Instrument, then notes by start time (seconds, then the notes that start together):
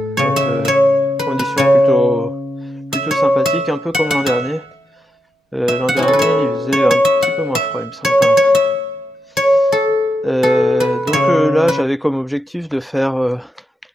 guzheng
Already playing: A2 A4 B4
0.17 C#3 C#5
0.36 E5
0.65 C#5 E5
1.19 B4
1.39 B4
1.58 C#3 C#5
2.93 E5
3.11 C#5
3.46 E5
3.95 F#5
4.11 F#5
4.26 E5
5.68 E5
5.89 F#5
5.97 B3 C#4 E4
6.03 F#4
6.08 A4
6.13 B4
6.19 C#5 E5
6.73 C#5
6.91 C#5
7.05 E5
7.22 F#5
7.55 E5
8.05 C#5
8.22 C#5
8.37 C#5
8.55 E5
9.37 C#5
9.72 A4
10.43 A4
10.80 B4
11.07 E5
11.13 C#3 C#5
11.68 B4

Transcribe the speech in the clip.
Donc conditions plutôt plutôt sympathiques, un peu comme l'an dernier. Euh, l'an dernier, il faisait un petit peu moins froid, il me semble quand même. Euh, donc euh, là, j'avais comme objectif de faire